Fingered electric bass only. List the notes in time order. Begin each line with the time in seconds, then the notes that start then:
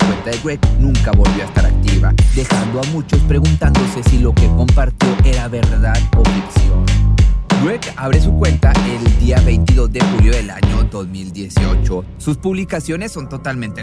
0.63 G#1
1.13 F#1
1.57 F#1
1.89 G#1
3.13 D#2
3.63 C#2
4.07 C#2
4.37 E2
5.63 G#1
6.13 F#1
6.57 F#1
6.89 G#1
8.13 D#2
8.63 C#2
9.06 C#2
9.37 E2
10.63 G#1
11.57 G#1